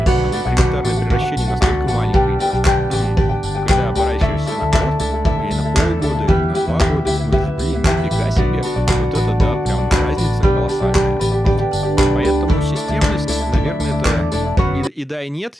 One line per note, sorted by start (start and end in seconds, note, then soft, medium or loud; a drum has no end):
0.00 0.12 E4 medium
0.00 1.62 B4 medium
0.06 0.28 B1 loud
0.06 2.13 D3 medium
0.06 2.13 B3 medium
0.06 4.18 B3 medium
0.06 0.32 F#4 medium
0.06 2.13 F#4 medium
0.06 0.32 B4 medium
0.06 0.32 D5 medium
0.06 0.58 F#5 medium
0.06 0.33 F#5 loud
0.06 kick loud
0.06 crash loud
0.32 0.84 D4 medium
0.32 0.46 F#4 medium
0.32 0.45 B4 medium
0.32 0.46 D5 medium
0.32 0.44 F#5 medium
0.32 tambourine medium
0.45 0.78 B1 loud
0.45 0.57 F#4 soft
0.45 0.58 B4 medium
0.45 0.58 F#5 medium
0.58 0.84 F#4 medium
0.58 0.84 B4 medium
0.58 0.83 D5 medium
0.58 1.09 F#5 medium
0.58 0.85 F#5 medium
0.58 kick loud
0.58 clap loud
0.84 1.16 A1 medium
0.84 1.37 D4 medium
0.84 0.98 F#4 medium
0.84 0.97 B4 medium
0.84 0.97 D5 medium
0.84 0.96 F#5 medium
0.84 tambourine medium
0.97 1.10 F#4 soft
0.97 1.11 B4 soft
0.97 1.10 F#5 medium
1.10 1.23 F#4 medium
1.10 1.22 B4 medium
1.10 1.24 D5 medium
1.10 2.14 F#5 medium
1.10 1.21 F#5 medium
1.10 kick loud
1.22 1.49 F#4 medium
1.22 1.48 B4 medium
1.22 1.46 F#5 medium
1.36 1.58 B1 medium
1.36 1.87 D4 medium
1.36 tambourine medium
1.48 1.61 F#4 soft
1.48 1.61 B4 medium
1.48 1.61 F#5 medium
1.61 1.84 C#2 medium
1.61 1.86 F#4 medium
1.61 1.87 B4 medium
1.61 3.68 B4 medium
1.61 1.86 D5 medium
1.61 1.88 F#5 loud
1.61 kick loud
1.61 clap loud
1.87 2.10 A1 medium
1.87 2.39 D4 medium
1.87 2.13 F#4 medium
1.87 2.12 B4 medium
1.87 2.12 D5 medium
1.87 2.14 F#5 medium
1.87 tambourine medium
2.13 2.36 B1 loud
2.13 4.20 G3 medium
2.13 6.26 D4 medium
2.13 2.39 G4 medium
2.13 4.21 G4 medium
2.13 2.40 B4 medium
2.13 2.38 D5 medium
2.13 2.64 G5 medium
2.13 2.40 G5 medium
2.13 kick medium
2.39 2.91 D4 medium
2.39 2.53 G4 medium
2.39 2.51 B4 medium
2.39 2.53 D5 medium
2.39 2.50 G5 medium
2.39 tambourine medium
2.51 2.85 B1 medium
2.51 2.64 G4 medium
2.51 2.64 B4 medium
2.51 2.65 G5 medium
2.64 2.91 G4 medium
2.64 2.91 B4 loud
2.64 2.90 D5 medium
2.64 3.16 G5 medium
2.64 2.92 G5 medium
2.64 kick loud
2.64 clap loud
2.91 3.35 A1 medium
2.91 3.44 D4 medium
2.91 3.04 G4 medium
2.91 3.03 B4 medium
2.91 3.05 D5 medium
2.91 3.02 G5 medium
2.91 tambourine medium
3.04 3.16 G4 soft
3.04 3.17 B4 medium
3.04 3.17 G5 medium
3.17 3.30 G4 medium
3.17 3.29 B4 medium
3.17 3.30 D5 medium
3.17 4.21 G5 medium
3.17 3.28 G5 medium
3.17 kick loud
3.29 3.56 G4 soft
3.29 3.54 B4 medium
3.29 3.54 G5 medium
3.43 3.65 G1 medium
3.43 3.95 D4 medium
3.43 tambourine medium
3.55 3.68 G4 soft
3.55 3.68 B4 medium
3.55 3.69 G5 medium
3.68 3.91 B1 loud
3.68 3.94 G4 loud
3.68 4.27 B4 medium
3.68 3.95 B4 loud
3.68 3.94 D5 medium
3.68 3.95 G5 loud
3.68 kick loud
3.68 clap loud
3.95 4.17 C#2 medium
3.95 4.46 D4 medium
3.95 4.20 G4 medium
3.95 4.21 B4 medium
3.95 4.20 D5 medium
3.95 4.22 G5 medium
3.95 tambourine medium
4.20 4.43 D2 loud
4.20 6.27 A3 medium
4.20 4.46 E4 medium
4.20 6.27 E4 medium
4.20 4.47 A4 medium
4.20 4.45 D5 medium
4.20 4.72 E5 medium
4.20 4.47 E5 medium
4.20 kick loud
4.46 4.98 D4 medium
4.46 4.60 E4 medium
4.46 4.59 A4 medium
4.46 4.58 D5 medium
4.46 4.58 E5 medium
4.46 tambourine medium
4.59 4.93 D2 loud
4.59 4.72 E4 medium
4.59 4.73 A4 medium
4.59 4.72 E5 medium
4.72 4.99 E4 medium
4.72 4.99 A4 loud
4.72 4.98 D5 medium
4.72 5.25 E5 medium
4.72 5.00 E5 loud
4.72 kick loud
4.72 clap loud
4.99 5.32 C#2 medium
4.99 5.49 D4 medium
4.99 5.13 E4 medium
4.99 5.12 A4 medium
4.99 5.12 D5 medium
4.99 5.11 E5 medium
4.99 tambourine medium
5.13 5.24 E4 soft
5.13 5.24 A4 medium
5.13 5.24 E5 medium
5.25 5.38 E4 medium
5.25 5.38 A4 medium
5.25 5.37 D5 medium
5.25 6.29 E5 medium
5.25 5.37 E5 medium
5.25 kick loud
5.38 5.64 E4 medium
5.38 5.63 A4 medium
5.38 5.62 E5 medium
5.50 5.72 D2 medium
5.50 6.00 D4 medium
5.50 tambourine medium
5.63 5.76 E4 soft
5.63 5.77 A4 medium
5.63 5.76 E5 medium
5.77 5.98 E2 loud
5.77 6.01 E4 medium
5.77 6.28 A4 medium
5.77 6.02 A4 loud
5.77 6.00 D5 medium
5.77 6.02 E5 medium
5.77 kick loud
5.77 clap loud
6.01 6.24 D2 medium
6.01 6.34 D4 medium
6.01 6.15 E4 medium
6.01 6.14 A4 medium
6.01 6.14 D5 medium
6.01 6.13 E5 medium
6.01 tambourine medium
6.14 6.27 E4 soft
6.14 6.28 A4 soft
6.14 6.27 E5 medium
6.28 6.50 E2 loud
6.28 8.35 E3 medium
6.28 8.35 G3 medium
6.28 12.47 B3 medium
6.28 6.54 E4 medium
6.28 6.53 G4 medium
6.28 8.35 G4 medium
6.28 6.55 B4 medium
6.28 6.80 E5 medium
6.28 6.55 E5 medium
6.28 kick loud
6.54 7.05 E4 medium
6.54 6.67 E4 medium
6.54 6.66 G4 medium
6.54 6.67 B4 medium
6.54 6.66 E5 medium
6.54 tambourine medium
6.67 7.00 E2 loud
6.67 6.79 E4 medium
6.67 6.80 B4 medium
6.67 6.79 E5 medium
6.79 7.05 E4 medium
6.79 7.04 G4 medium
6.79 7.05 B4 medium
6.79 7.06 E5 medium
6.79 7.31 E5 medium
6.79 kick loud
6.79 clap loud
7.05 7.49 D2 medium
7.05 7.19 E4 medium
7.05 7.57 E4 medium
7.05 7.17 G4 medium
7.05 7.18 B4 medium
7.05 7.17 E5 medium
7.05 tambourine medium
7.18 7.31 E4 soft
7.18 7.32 B4 soft
7.18 7.31 E5 soft
7.32 7.45 E4 medium
7.32 7.44 G4 medium
7.32 7.45 B4 medium
7.32 7.84 E5 medium
7.32 7.44 E5 medium
7.32 kick loud
7.45 7.73 E4 medium
7.45 7.58 B4 medium
7.45 7.72 B4 medium
7.45 7.71 E5 medium
7.58 7.79 C#2 medium
7.58 7.83 B3 medium
7.58 8.09 E4 medium
7.58 7.83 G4 medium
7.58 tambourine medium
7.73 7.85 E4 soft
7.73 7.85 B4 medium
7.73 7.85 E5 medium
7.83 8.06 E2 loud
7.83 8.10 E4 medium
7.83 8.10 G4 medium
7.83 7.97 A4 medium
7.83 7.96 B4 medium
7.83 8.11 B4 loud
7.83 8.11 E5 loud
7.83 kick loud
7.83 clap loud
7.96 8.34 G4 medium
7.96 8.41 B4 soft
7.96 8.34 E5 medium
8.10 8.32 A1 medium
8.10 8.41 E4 medium
8.10 8.24 E4 medium
8.10 8.23 G4 medium
8.10 8.24 B4 medium
8.10 8.23 E5 medium
8.10 tambourine medium
8.24 8.38 E4 soft
8.24 8.36 B4 soft
8.24 8.37 E5 medium
8.36 8.58 B1 loud
8.36 12.47 D3 medium
8.36 10.42 B3 medium
8.36 8.63 D4 medium
8.36 10.42 F#4 medium
8.36 8.63 F#4 medium
8.36 8.63 B4 medium
8.36 8.63 D5 medium
8.36 8.86 F#5 medium
8.36 kick loud
8.63 9.13 D4 medium
8.63 8.76 D4 medium
8.63 8.76 F#4 medium
8.63 8.76 B4 medium
8.63 8.75 D5 medium
8.63 tambourine medium
8.76 9.07 B1 medium
8.76 8.88 D4 medium
8.76 8.88 F#4 medium
8.76 8.88 D5 medium
8.87 9.14 D4 medium
8.87 9.14 F#4 medium
8.87 9.14 B4 medium
8.87 9.15 D5 medium
8.87 9.39 F#5 medium
8.87 kick loud
8.87 clap loud
9.14 9.46 A1 medium
9.14 9.66 D4 medium
9.14 9.28 D4 medium
9.14 9.28 F#4 medium
9.14 9.27 B4 medium
9.14 9.26 D5 medium
9.14 tambourine medium
9.28 9.40 D4 soft
9.28 9.41 F#4 soft
9.28 9.40 D5 medium
9.40 9.53 D4 medium
9.40 9.53 F#4 medium
9.40 9.53 B4 medium
9.40 9.51 D5 medium
9.40 10.43 F#5 medium
9.40 kick loud
9.52 9.79 D4 soft
9.52 9.78 F#4 medium
9.52 9.77 D5 medium
9.66 9.87 B1 medium
9.66 10.16 D4 medium
9.66 tambourine medium
9.78 9.90 D4 soft
9.78 9.91 F#4 medium
9.78 9.91 D5 medium
9.91 10.13 C#2 medium
9.91 10.16 D4 medium
9.91 10.17 F#4 loud
9.91 10.15 B4 medium
9.91 11.96 B4 medium
9.91 10.17 D5 loud
9.91 kick loud
9.91 clap loud
10.16 10.39 A1 medium
10.16 10.68 D4 medium
10.16 10.42 D4 medium
10.16 10.43 F#4 medium
10.16 10.41 B4 medium
10.16 10.43 D5 medium
10.16 tambourine medium
10.43 10.64 B1 loud
10.43 12.48 G3 medium
10.43 10.68 D4 medium
10.43 10.68 G4 loud
10.43 12.49 G4 medium
10.43 10.66 B4 medium
10.43 10.69 D5 medium
10.43 10.93 G5 medium
10.43 kick loud
10.68 11.20 D4 medium
10.68 10.82 D4 medium
10.68 10.81 G4 medium
10.68 10.81 B4 medium
10.68 10.79 D5 medium
10.68 tambourine medium
10.80 11.13 B1 loud
10.80 10.93 D4 medium
10.80 10.93 G4 medium
10.80 10.94 D5 medium
10.94 11.18 D4 medium
10.94 11.20 G4 medium
10.94 11.18 B4 medium
10.94 11.20 D5 medium
10.94 11.44 G5 medium
10.94 kick loud
10.94 clap loud
11.19 11.63 A1 medium
11.19 11.32 D4 medium
11.19 11.71 D4 medium
11.19 11.31 G4 medium
11.19 11.33 B4 medium
11.19 11.30 D5 medium
11.19 tambourine medium
11.32 11.44 D4 soft
11.32 11.45 G4 medium
11.32 11.45 D5 medium
11.44 11.59 D4 medium
11.44 11.58 G4 medium
11.44 11.58 B4 medium
11.44 11.57 D5 medium
11.44 12.48 G5 medium
11.44 kick loud
11.58 11.84 D4 medium
11.58 11.83 G4 medium
11.58 11.72 B4 medium
11.58 11.82 D5 medium
11.58 11.72 G5 medium
11.71 11.94 G1 medium
11.71 12.23 D4 medium
11.71 11.86 D5 medium
11.71 tambourine medium
11.83 11.97 D4 soft
11.83 11.97 G4 medium
11.83 11.98 B4 medium
11.83 11.97 D5 medium
11.88 11.99 D4 medium
11.97 12.19 B1 loud
11.97 12.22 D4 medium
11.97 12.23 G4 medium
11.97 12.55 B4 medium
11.97 12.22 B4 medium
11.97 12.23 D5 loud
11.97 12.11 D5 medium
11.97 kick loud
11.97 clap loud
12.12 12.49 D4 medium
12.12 12.49 B4 medium
12.23 12.45 C#2 medium
12.23 12.74 D4 medium
12.23 12.48 D4 medium
12.23 12.50 G4 medium
12.23 12.48 B4 medium
12.23 12.49 D5 medium
12.23 tambourine medium
12.48 12.71 D2 loud
12.48 14.56 A3 medium
12.48 12.75 D4 loud
12.48 14.56 D4 medium
12.48 12.75 E4 medium
12.48 14.56 E4 medium
12.48 12.74 A4 medium
12.48 12.76 D5 loud
12.48 12.99 E5 medium
12.48 kick loud
12.52 14.56 A3 medium
12.75 13.26 D4 medium
12.75 12.89 D4 medium
12.75 12.88 E4 medium
12.75 12.88 A4 medium
12.75 12.87 D5 medium
12.75 tambourine medium
12.88 13.21 D2 medium
12.88 13.01 D4 medium
12.88 13.02 E4 medium
12.88 13.01 D5 medium
13.00 13.27 D4 medium
13.00 13.28 E4 medium
13.00 13.27 A4 medium
13.00 13.28 D5 medium
13.00 13.51 E5 medium
13.00 kick loud
13.00 clap loud
13.27 13.60 C#2 medium
13.27 13.79 D4 medium
13.27 13.41 D4 medium
13.27 13.40 E4 medium
13.27 13.41 A4 medium
13.27 13.39 D5 medium
13.27 tambourine medium
13.40 13.53 D4 soft
13.40 13.54 E4 medium
13.40 13.53 D5 medium
13.52 13.67 D4 medium
13.52 13.66 E4 medium
13.52 13.66 A4 medium
13.52 13.65 D5 medium
13.52 14.56 E5 medium
13.52 kick loud
13.66 13.92 D4 soft
13.66 13.92 E4 medium
13.66 13.90 D5 medium
13.80 14.01 D2 medium
13.80 14.30 D4 medium
13.80 tambourine medium
13.91 14.04 D4 medium
13.91 14.05 E4 medium
13.91 14.05 D5 medium
14.05 14.26 E2 loud
14.05 14.31 D4 loud
14.05 14.31 E4 medium
14.05 14.30 A4 medium
14.05 14.62 D5 medium
14.05 14.32 D5 loud
14.05 kick loud
14.05 clap loud
14.32 14.53 E1 medium
14.32 14.62 D4 medium
14.32 14.45 D4 medium
14.32 14.45 E4 medium
14.32 14.44 A4 medium
14.32 14.44 D5 medium
14.32 tambourine medium
14.45 14.58 D4 soft
14.45 14.58 E4 medium
14.45 14.57 D5 medium
14.57 14.79 F#1 loud
14.57 14.87 C#3 medium
14.57 14.87 B3 medium
14.57 14.83 C#4 medium
14.57 14.87 F#4 medium
14.57 14.84 F#4 medium
14.57 14.82 B4 medium
14.57 14.83 C#5 medium
14.57 14.87 F#5 medium
14.57 kick loud
14.83 14.87 F#4 medium
14.83 14.87 B4 medium
14.83 tambourine medium